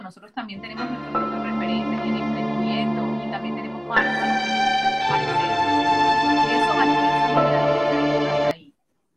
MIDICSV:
0, 0, Header, 1, 9, 480
1, 0, Start_track
1, 0, Key_signature, -1, "minor"
1, 0, Tempo, 1132075
1, 239, Time_signature, 4, 2, 24, 8
1, 3609, End_track
2, 0, Start_track
2, 0, Title_t, "Felt piano"
2, 0, Program_c, 0, 0
2, 318, Control_c, 0, 64, 127
2, 486, Note_on_c, 0, 88, 23
2, 1681, Note_on_c, 0, 93, 39
2, 1906, Note_off_c, 0, 88, 0
2, 2143, Note_off_c, 0, 93, 0
2, 2166, Control_c, 0, 64, 0
2, 2226, Control_c, 0, 64, 127
2, 3123, Note_on_c, 0, 76, 22
2, 3124, Note_on_c, 0, 88, 24
2, 3609, Note_off_c, 0, 76, 0
2, 3609, Note_off_c, 0, 88, 0
2, 3609, End_track
3, 0, Start_track
3, 0, Title_t, "Violin section"
3, 0, Program_c, 1, 48
3, 242, Note_on_c, 1, 65, 27
3, 1664, Note_off_c, 1, 65, 0
3, 1682, Note_on_c, 1, 79, 69
3, 2144, Note_off_c, 1, 79, 0
3, 2158, Note_on_c, 1, 81, 46
3, 3119, Note_off_c, 1, 81, 0
3, 3121, Note_on_c, 1, 74, 47
3, 3609, Note_off_c, 1, 74, 0
3, 3609, End_track
4, 0, Start_track
4, 0, Title_t, "Violin section"
4, 0, Program_c, 2, 48
4, 2161, Note_on_c, 2, 65, 29
4, 2161, Note_on_c, 2, 69, 31
4, 3609, Note_off_c, 2, 65, 0
4, 3609, Note_off_c, 2, 69, 0
4, 3609, End_track
5, 0, Start_track
5, 0, Title_t, "Marimba"
5, 0, Program_c, 3, 12
5, 2159, Note_on_c, 3, 50, 35
5, 2303, Note_off_c, 3, 50, 0
5, 2398, Note_on_c, 3, 62, 23
5, 2543, Note_off_c, 3, 62, 0
5, 2639, Note_on_c, 3, 62, 24
5, 2783, Note_off_c, 3, 62, 0
5, 2876, Note_on_c, 3, 62, 25
5, 3021, Note_off_c, 3, 62, 0
5, 3116, Note_on_c, 3, 50, 40
5, 3261, Note_off_c, 3, 50, 0
5, 3357, Note_on_c, 3, 62, 28
5, 3502, Note_off_c, 3, 62, 0
5, 3609, End_track
6, 0, Start_track
6, 0, Title_t, "Cello section"
6, 0, Program_c, 4, 48
6, 241, Note_on_c, 4, 38, 30
6, 2058, Note_off_c, 4, 38, 0
6, 2159, Note_on_c, 4, 50, 32
6, 3609, Note_off_c, 4, 50, 0
6, 3609, End_track
7, 0, Start_track
7, 0, Title_t, "Double bass section"
7, 0, Program_c, 5, 48
7, 236, Note_on_c, 5, 38, 28
7, 2056, Note_off_c, 5, 38, 0
7, 2159, Note_on_c, 5, 38, 28
7, 2622, Note_off_c, 5, 38, 0
7, 3609, End_track
8, 0, Start_track
8, 0, Title_t, "Sub bass"
8, 0, Program_c, 6, 38
8, 240, Note_on_c, 6, 38, 50
8, 2143, Note_off_c, 6, 38, 0
8, 2163, Note_on_c, 6, 38, 55
8, 3609, Note_off_c, 6, 38, 0
8, 3609, End_track
9, 0, Start_track
9, 0, Title_t, "Sub drop"
9, 0, Program_c, 7, 103
9, 2157, Note_on_c, 7, 60, 28
9, 3609, Note_off_c, 7, 60, 0
9, 3609, End_track
0, 0, End_of_file